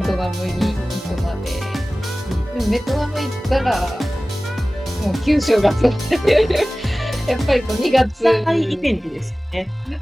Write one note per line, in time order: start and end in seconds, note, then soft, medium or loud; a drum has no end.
0.00 0.86 F3 medium
0.00 0.87 D4 medium
0.00 0.20 G4 medium
0.00 0.87 C5 medium
0.00 1.14 C5 medium
0.00 1.14 E6 medium
0.04 0.17 D2 medium
0.04 0.12 D5 loud
0.04 kick loud
0.04 closed hi-hat medium
0.04 tambourine soft
0.20 0.30 A5 loud
0.33 open hi-hat loud
0.33 tambourine medium
0.48 0.70 D1 loud
0.48 0.52 F5 medium
0.48 closed hi-hat medium
0.48 tambourine soft
0.61 0.69 A5 medium
0.61 kick loud
0.61 snare loud
0.61 closed hi-hat medium
0.61 tambourine soft
0.76 0.99 B2 medium
0.76 0.83 D5 medium
0.89 1.15 F3 medium
0.89 1.15 D4 medium
0.89 1.15 E4 medium
0.89 1.15 C5 loud
0.89 open hi-hat loud
0.89 tambourine medium
1.05 1.15 F2 medium
1.05 closed hi-hat medium
1.05 tambourine soft
1.17 1.30 G1 loud
1.17 1.99 G3 medium
1.17 2.00 B3 medium
1.17 2.00 F4 medium
1.17 8.02 A4 medium
1.17 2.00 A4 loud
1.17 5.39 B5 loud
1.17 kick loud
1.17 closed hi-hat medium
1.17 tambourine soft
1.33 1.44 G2 loud
1.46 1.58 G1 medium
1.46 1.54 G4 medium
1.46 open hi-hat loud
1.46 tambourine medium
1.61 1.78 G4 loud
1.61 cross-stick medium
1.61 closed hi-hat medium
1.61 tambourine soft
1.74 1.86 D5 loud
1.74 kick loud
1.74 snare loud
1.74 closed hi-hat medium
1.74 tambourine soft
1.90 2.00 D2 loud
1.90 1.96 G4 medium
2.02 3.13 G3 medium
2.02 3.13 B3 medium
2.02 3.13 F4 medium
2.02 3.14 A4 medium
2.02 2.21 B4 medium
2.02 cross-stick medium
2.02 open hi-hat loud
2.02 tambourine medium
2.18 2.25 D5 medium
2.18 closed hi-hat medium
2.18 tambourine soft
2.31 2.43 G2 loud
2.31 2.39 G4 loud
2.31 kick loud
2.31 closed hi-hat medium
2.31 tambourine soft
2.47 2.56 D5 loud
2.60 2.72 G1 loud
2.60 open hi-hat loud
2.60 tambourine medium
2.75 2.85 G2 soft
2.75 2.79 B4 medium
2.75 closed hi-hat medium
2.75 tambourine soft
2.87 3.00 G2 medium
2.87 2.95 D5 medium
2.87 kick loud
2.87 snare loud
2.87 closed hi-hat medium
2.87 tambourine soft
3.03 3.10 G4 medium
3.15 3.41 G3 loud
3.15 3.41 B3 medium
3.15 3.41 F4 medium
3.15 3.26 A4 medium
3.15 3.42 A4 loud
3.15 open hi-hat loud
3.15 tambourine medium
3.31 3.40 A4 medium
3.31 closed hi-hat medium
3.31 tambourine soft
3.43 3.57 G1 loud
3.43 4.26 G3 loud
3.43 4.26 B3 medium
3.43 4.26 F4 medium
3.43 4.27 A4 loud
3.43 kick loud
3.43 closed hi-hat medium
3.43 tambourine soft
3.59 3.70 G2 loud
3.59 3.76 B4 medium
3.72 3.85 G1 medium
3.72 3.80 G4 medium
3.72 open hi-hat loud
3.72 tambourine medium
3.87 cross-stick medium
3.87 closed hi-hat medium
3.87 tambourine soft
4.00 4.13 D5 loud
4.00 kick loud
4.00 snare loud
4.00 closed hi-hat medium
4.00 tambourine soft
4.16 4.27 D2 loud
4.16 4.23 G4 medium
4.28 5.39 G3 medium
4.28 5.39 B3 medium
4.28 5.40 F4 medium
4.28 5.40 A4 medium
4.28 open hi-hat loud
4.28 tambourine medium
4.44 4.61 B4 loud
4.44 4.51 D5 medium
4.44 closed hi-hat medium
4.44 tambourine soft
4.58 4.65 G4 loud
4.58 kick loud
4.58 closed hi-hat medium
4.58 tambourine soft
4.73 4.83 D5 loud
4.86 5.31 F2 medium
4.86 open hi-hat loud
4.86 tambourine medium
5.01 5.11 G4 medium
5.01 closed hi-hat medium
5.01 tambourine soft
5.14 5.19 B4 medium
5.14 kick loud
5.14 snare loud
5.14 closed hi-hat medium
5.14 tambourine soft
5.30 5.40 G2 medium
5.30 5.36 G4 loud
5.42 5.68 G3 loud
5.42 5.68 C4 medium
5.42 5.68 E4 medium
5.42 5.86 A4 medium
5.42 5.68 A4 loud
5.42 5.47 C5 medium
5.42 8.02 G5 medium
5.42 8.02 C6 medium
5.42 open hi-hat loud
5.42 tambourine medium
5.58 5.68 A1 medium
5.58 closed hi-hat medium
5.58 tambourine soft
5.70 5.83 A1 loud
5.70 6.52 G3 medium
5.70 6.53 C4 medium
5.70 6.53 E4 medium
5.70 6.53 A4 loud
5.70 kick loud
5.70 closed hi-hat medium
5.70 ride medium
5.70 tambourine soft
5.86 5.96 A2 loud
5.99 6.11 A1 medium
5.99 6.07 A4 medium
5.99 open hi-hat loud
5.99 ride medium
5.99 tambourine medium
6.14 6.31 G4 medium
6.14 cross-stick medium
6.14 closed hi-hat medium
6.14 tambourine soft
6.27 6.39 E5 loud
6.27 kick loud
6.27 snare loud
6.27 closed hi-hat medium
6.27 ride medium
6.27 tambourine soft
6.43 6.53 E2 loud
6.43 6.49 A4 medium
6.55 7.65 G3 medium
6.55 7.66 C4 medium
6.55 7.66 E4 medium
6.55 7.66 A4 medium
6.55 6.74 C5 medium
6.55 cross-stick medium
6.55 open hi-hat loud
6.55 ride medium
6.55 tambourine medium
6.71 6.77 E5 medium
6.71 closed hi-hat medium
6.71 tambourine soft
6.84 6.96 A2 loud
6.84 6.92 A4 loud
6.84 kick loud
6.84 closed hi-hat medium
6.84 ride medium
6.84 tambourine soft
6.99 7.16 D5 medium
6.99 7.09 E5 loud
7.12 7.24 A1 loud
7.12 open hi-hat loud
7.12 ride medium
7.12 tambourine medium
7.27 7.38 A2 soft
7.27 7.31 C5 medium
7.27 closed hi-hat medium
7.27 tambourine soft
7.39 7.53 A2 medium
7.39 7.48 E5 medium
7.39 kick loud
7.39 snare loud
7.39 closed hi-hat medium
7.39 ride medium
7.39 tambourine soft
7.56 7.62 A4 medium
7.68 7.94 G3 loud
7.68 7.94 C4 medium
7.68 7.94 E4 medium
7.68 7.94 A4 loud
7.68 open hi-hat loud
7.68 ride medium
7.68 tambourine medium
7.83 closed hi-hat medium
7.83 tambourine soft
7.96 8.02 A1 loud
7.96 8.02 G3 loud
7.96 8.02 C4 medium
7.96 8.02 E4 medium
7.96 8.02 A4 loud
7.96 kick loud
7.96 closed hi-hat medium
7.96 ride medium
7.96 tambourine soft